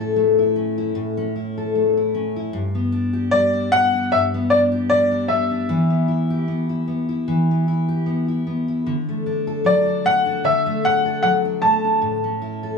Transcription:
0.00 0.94 A2 medium
0.00 0.16 A3 medium
0.00 0.55 C#4 medium
0.00 0.37 E4 medium
0.00 1.56 A4 medium
0.16 1.74 A3 medium
0.39 0.77 E4 medium
0.56 1.16 C#4 medium
0.78 1.35 E4 medium
0.95 2.53 A2 medium
1.17 2.13 C#4 medium
1.36 1.96 E4 medium
1.58 2.62 A4 medium
1.75 2.62 A3 medium
1.97 2.35 E4 medium
2.14 2.62 C#4 medium
2.36 2.62 E4 medium
2.53 4.11 G2 medium
2.75 3.71 B3 medium
2.92 3.52 D4 medium
3.13 4.71 G4 medium
3.31 4.90 G3 medium
3.31 3.73 D5 loud
3.53 3.92 D4 medium
3.72 4.34 B3 medium
3.72 4.13 F#5 loud
3.93 4.49 D4 medium
4.12 5.79 G2 medium
4.12 4.21 E5 loud
4.34 5.29 B3 medium
4.50 5.10 D4 medium
4.50 4.59 D5 medium
4.72 6.30 G4 medium
4.90 5.69 G3 medium
4.90 5.31 D5 medium
5.11 5.50 D4 medium
5.28 5.90 B3 medium
5.28 6.84 E5 medium
5.51 5.78 D4 medium
5.69 7.27 E3 medium
5.90 6.47 B3 medium
6.08 6.68 E4 medium
6.30 7.87 G4 medium
6.48 6.86 B3 medium
6.69 7.08 E4 medium
6.87 7.49 B3 medium
7.09 7.67 E4 medium
7.28 8.95 E3 medium
7.51 8.05 B3 medium
7.68 8.27 E4 medium
7.89 8.95 G4 medium
8.06 8.46 B3 medium
8.28 8.67 E4 medium
8.47 8.95 B3 medium
8.68 8.95 E4 medium
8.86 10.43 D3 medium
9.09 10.04 A3 medium
9.26 9.84 D4 medium
9.47 11.05 A4 medium
9.64 11.22 F#3 medium
9.64 10.06 D5 medium
9.86 10.25 D4 medium
10.04 10.66 A3 medium
10.04 10.42 F#5 medium
10.26 10.82 D4 medium
10.44 12.11 D3 medium
10.44 10.85 E5 medium
10.66 11.62 A3 medium
10.84 11.44 D4 medium
10.84 11.21 F#5 medium
11.05 12.63 A4 medium
11.23 12.11 F#3 medium
11.23 11.32 F#5 medium
11.45 11.83 D4 medium
11.62 12.23 A3 medium
11.62 12.77 A5 medium
11.84 12.11 D4 medium
12.02 12.77 A2 medium
12.24 12.77 C#4 medium
12.42 12.77 E4 medium
12.63 12.77 A4 medium

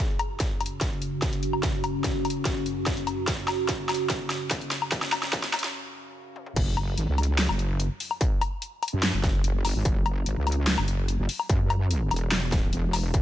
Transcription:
0.00 6.52 F#2 medium
0.00 6.52 C#3 medium
0.00 6.52 C#4 medium
0.00 6.52 F#4 medium
0.19 closed hi-hat medium
0.19 low woodblock medium
0.40 kick medium
0.40 snare soft
0.40 closed hi-hat medium
0.61 closed hi-hat medium
0.61 low woodblock soft
0.66 closed hi-hat medium
0.81 kick medium
0.81 snare medium
0.81 closed hi-hat medium
1.02 closed hi-hat soft
1.22 kick loud
1.22 snare medium
1.22 closed hi-hat medium
1.33 closed hi-hat soft
1.43 closed hi-hat medium
1.53 low woodblock soft
1.63 kick loud
1.63 snare medium
1.63 closed hi-hat medium
1.84 closed hi-hat medium
1.84 low woodblock medium
2.04 kick loud
2.04 snare medium
2.04 closed hi-hat medium
2.25 closed hi-hat soft
2.25 low woodblock soft
2.30 closed hi-hat medium
2.45 kick medium
2.45 snare medium
2.45 closed hi-hat medium
2.66 closed hi-hat soft
2.86 kick loud
2.86 snare medium
2.86 closed hi-hat medium
2.97 closed hi-hat soft
3.07 closed hi-hat medium
3.07 low woodblock soft
3.28 kick loud
3.28 snare medium
3.28 closed hi-hat medium
3.48 snare medium
3.48 closed hi-hat soft
3.48 low woodblock medium
3.69 kick loud
3.69 snare medium
3.69 closed hi-hat medium
3.89 snare medium
3.89 closed hi-hat soft
3.89 low woodblock medium
3.94 closed hi-hat medium
4.10 kick loud
4.10 snare medium
4.10 closed hi-hat medium
4.30 snare medium
4.30 closed hi-hat soft
4.51 kick loud
4.51 snare medium
4.51 closed hi-hat medium
4.61 closed hi-hat soft
4.71 snare medium
4.71 closed hi-hat medium
4.82 low woodblock medium
4.92 kick loud
4.92 snare medium
4.92 closed hi-hat medium
5.02 snare medium
5.12 snare loud
5.12 closed hi-hat soft
5.12 low woodblock medium
5.23 snare medium
5.33 kick loud
5.33 snare medium
5.33 closed hi-hat medium
5.44 snare medium
5.54 snare loud
5.54 closed hi-hat soft
5.54 low woodblock medium
5.59 closed hi-hat medium
5.64 snare medium
6.36 high tom medium
6.46 mid tom medium
6.56 6.96 F#1 loud
6.56 kick loud
6.56 closed hi-hat medium
6.56 crash loud
6.77 closed hi-hat medium
6.77 low woodblock medium
6.97 7.06 G#1 medium
6.97 closed hi-hat medium
7.08 7.47 C#2 loud
7.18 closed hi-hat medium
7.18 low woodblock medium
7.23 closed hi-hat medium
7.39 snare loud
7.39 clap medium
7.39 closed hi-hat medium
7.49 7.89 F#1 loud
7.49 low woodblock medium
7.59 closed hi-hat medium
7.80 closed hi-hat medium
8.00 open hi-hat medium
8.11 low woodblock soft
8.21 kick loud
8.21 closed hi-hat medium
8.41 closed hi-hat medium
8.41 low woodblock medium
8.62 closed hi-hat medium
8.83 closed hi-hat soft
8.83 low woodblock medium
8.88 closed hi-hat medium
8.93 9.12 F#2 loud
9.03 snare loud
9.03 clap medium
9.03 closed hi-hat medium
9.14 9.73 F#1 loud
9.24 kick loud
9.24 snare soft
9.24 closed hi-hat medium
9.44 closed hi-hat medium
9.65 open hi-hat medium
9.65 low woodblock medium
9.75 9.84 G#1 loud
9.85 10.25 F#1 loud
9.85 kick loud
9.85 closed hi-hat medium
10.06 closed hi-hat medium
10.06 low woodblock medium
10.26 10.35 G#1 loud
10.26 closed hi-hat medium
10.37 10.76 C#2 medium
10.47 closed hi-hat medium
10.47 low woodblock medium
10.52 closed hi-hat medium
10.67 snare loud
10.67 clap loud
10.67 closed hi-hat medium
10.78 11.17 F#1 loud
10.78 low woodblock medium
10.88 closed hi-hat soft
11.08 closed hi-hat medium
11.19 11.27 F#1 loud
11.29 open hi-hat medium
11.39 low woodblock medium
11.49 12.10 F#2 loud
11.49 kick loud
11.49 closed hi-hat medium
11.70 closed hi-hat soft
11.70 low woodblock medium
11.91 closed hi-hat medium
12.11 12.71 E1 loud
12.11 closed hi-hat soft
12.11 low woodblock medium
12.16 closed hi-hat medium
12.32 snare loud
12.32 clap medium
12.32 closed hi-hat medium
12.52 kick loud
12.52 snare soft
12.52 closed hi-hat medium
12.73 13.12 E1 loud
12.73 closed hi-hat medium
12.93 open hi-hat medium
12.93 low woodblock medium
13.14 13.21 F#1 loud
13.14 kick loud
13.14 closed hi-hat medium

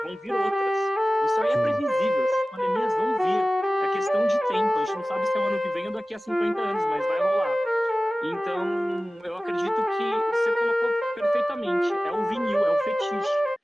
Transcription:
0.30 0.49 G4 medium
0.51 0.98 G4 loud
0.97 1.44 A4 loud
1.42 1.79 D5 loud
1.81 1.90 D5 medium
1.88 2.31 C5 loud
2.32 2.42 C5 loud
2.58 2.77 B4 medium
2.76 3.18 A4 medium
3.19 3.59 F#4 loud
3.63 4.09 G4 loud
4.08 4.43 D5 loud
4.42 4.51 B4 loud
4.53 4.84 A4 loud
4.88 4.92 G4 medium
4.96 6.07 C5 loud
6.29 6.53 F4 medium
6.54 6.76 G4 medium
6.74 6.98 A4 medium
6.99 7.18 C5 medium
7.19 7.46 D5 loud
7.44 7.65 C5 medium
7.65 7.91 A#4 loud
7.90 8.12 A4 medium
8.11 8.35 A#4 medium
8.34 8.58 G4 medium
8.56 9.00 F4 medium
9.39 9.45 G4 medium
9.44 9.69 F4 medium
9.67 9.89 A4 medium
9.87 10.14 G4 medium
10.12 10.31 A4 medium
10.32 10.55 A#4 loud
10.55 10.98 A#4 loud
11.02 11.11 C5 medium
11.21 11.54 D5 loud
11.65 11.89 F4 medium
11.90 12.10 G4 medium
12.12 12.35 A4 medium
12.35 12.56 C5 medium
12.54 12.82 D5 loud
12.80 13.02 C5 medium
13.00 13.26 G4 medium
13.25 13.47 D5 medium
13.46 13.57 C5 medium

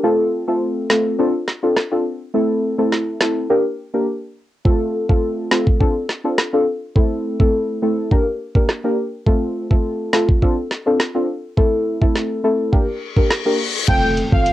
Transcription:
0.03 0.44 A3 medium
0.03 0.44 C4 medium
0.03 0.44 F4 medium
0.03 0.44 A4 loud
0.47 0.87 A3 medium
0.47 0.87 C4 medium
0.47 0.87 F4 medium
0.47 0.87 A4 medium
0.90 1.17 A3 medium
0.90 1.17 C4 medium
0.90 1.17 F4 medium
0.90 1.17 A4 medium
0.90 snare loud
1.18 1.33 C4 medium
1.18 1.33 D4 medium
1.18 1.33 F4 medium
1.18 1.33 A4 loud
1.48 snare medium
1.63 1.75 C4 medium
1.63 1.75 D4 medium
1.63 1.75 F4 medium
1.63 1.76 A4 medium
1.77 cross-stick medium
1.77 snare loud
1.92 2.04 C4 medium
1.92 2.04 D4 medium
1.92 2.04 F4 medium
1.92 2.04 A4 medium
2.34 2.75 A3 medium
2.34 2.75 C4 medium
2.34 2.75 E4 medium
2.34 2.75 A4 loud
2.78 3.17 A3 medium
2.78 3.18 C4 medium
2.78 3.18 E4 medium
2.78 3.18 A4 medium
2.92 snare medium
3.20 3.47 A3 medium
3.20 3.47 C4 medium
3.20 3.48 E4 medium
3.20 3.48 A4 medium
3.20 snare loud
3.49 3.64 A#3 medium
3.49 3.64 D4 medium
3.49 3.64 G4 medium
3.49 3.64 A#4 loud
3.94 4.06 A#3 medium
3.94 4.06 D4 medium
3.94 4.06 G4 medium
3.94 4.06 A#4 medium
4.65 5.05 A3 medium
4.65 5.05 C4 medium
4.65 5.06 F4 medium
4.65 5.06 A4 loud
4.65 kick loud
5.09 5.48 A3 medium
5.09 5.48 C4 medium
5.09 5.48 F4 medium
5.09 5.49 A4 medium
5.09 kick medium
5.51 5.78 A3 medium
5.51 5.78 C4 medium
5.51 5.78 F4 medium
5.51 5.78 A4 medium
5.51 snare loud
5.67 kick loud
5.80 5.94 C4 medium
5.80 5.94 D4 medium
5.80 5.95 F4 medium
5.80 5.95 A4 loud
5.80 kick medium
6.09 snare medium
6.24 6.37 C4 medium
6.24 6.37 D4 medium
6.24 6.37 F4 medium
6.24 6.37 A4 medium
6.38 cross-stick medium
6.38 snare loud
6.53 6.66 C4 medium
6.53 6.66 D4 medium
6.53 6.66 F4 medium
6.53 6.66 A4 medium
6.96 7.36 A3 medium
6.96 7.36 C4 medium
6.96 7.36 E4 medium
6.96 7.36 A4 loud
6.96 kick loud
7.40 7.79 A3 medium
7.40 7.79 C4 medium
7.40 7.79 E4 medium
7.40 7.79 A4 medium
7.40 kick medium
7.82 8.09 A3 medium
7.82 8.09 C4 medium
7.82 8.09 E4 medium
7.82 8.09 A4 medium
8.11 8.25 A#3 medium
8.11 8.25 D4 medium
8.11 8.25 G4 medium
8.11 8.25 A#4 loud
8.11 kick medium
8.55 8.68 A#3 medium
8.55 8.68 D4 medium
8.55 8.68 G4 medium
8.55 8.68 A#4 medium
8.55 kick medium
8.69 cross-stick medium
8.69 snare loud
8.84 8.96 A#3 medium
8.84 8.97 D4 medium
8.84 8.97 G4 medium
8.84 8.97 A#4 medium
9.26 9.67 A3 medium
9.26 9.67 C4 medium
9.26 9.67 F4 medium
9.26 9.67 A4 loud
9.26 kick loud
9.70 10.10 A3 medium
9.70 10.10 C4 medium
9.70 10.10 F4 medium
9.70 10.10 A4 medium
9.70 kick medium
10.13 10.40 A3 medium
10.13 10.40 C4 medium
10.13 10.40 F4 medium
10.13 10.40 A4 medium
10.13 snare loud
10.28 kick loud
10.42 10.56 C4 medium
10.42 10.56 D4 medium
10.42 10.56 F4 medium
10.42 10.56 A4 loud
10.42 kick medium
10.71 snare medium
10.86 10.98 C4 medium
10.86 10.98 D4 medium
10.86 10.99 F4 medium
10.86 10.99 A4 medium
11.00 cross-stick medium
11.00 snare loud
11.15 11.27 C4 medium
11.15 11.27 D4 medium
11.15 11.27 F4 medium
11.15 11.28 A4 medium
11.57 11.98 A3 loud
11.57 11.98 C4 medium
11.57 11.98 E4 medium
11.57 11.98 A4 loud
11.57 kick loud
12.01 12.41 A3 medium
12.01 12.41 C4 medium
12.01 12.41 E4 medium
12.01 12.41 A4 medium
12.01 kick medium
12.16 snare medium
12.44 12.71 A3 medium
12.44 12.71 C4 medium
12.44 12.71 E4 medium
12.44 12.71 A4 medium
12.72 12.86 A#3 medium
12.72 12.87 D4 medium
12.72 12.87 G4 medium
12.72 12.87 A#4 loud
12.72 kick medium
12.72 reverse cymbal medium
13.17 13.29 A#3 medium
13.17 13.29 D4 medium
13.17 13.29 G4 medium
13.17 13.29 A#4 medium
13.17 kick medium
13.31 cross-stick medium
13.31 snare loud
13.46 13.58 A#3 medium
13.46 13.58 D4 medium
13.46 13.58 G4 medium
13.46 13.58 A#4 medium
13.88 14.22 F1 loud
13.88 14.52 A3 medium
13.88 14.28 A3 loud
13.88 14.52 C4 medium
13.88 14.29 C4 medium
13.88 14.52 F4 loud
13.88 14.29 F4 medium
13.88 14.29 A4 loud
13.88 14.02 G5 loud
13.88 kick loud
13.88 closed hi-hat medium
13.88 crash medium
13.88 impact medium
14.17 closed hi-hat medium
14.32 14.52 G1 medium
14.32 14.52 A3 medium
14.32 14.52 C4 medium
14.32 14.52 F4 medium
14.32 14.52 A4 medium
14.32 14.44 F5 medium
14.32 kick medium
14.46 closed hi-hat medium

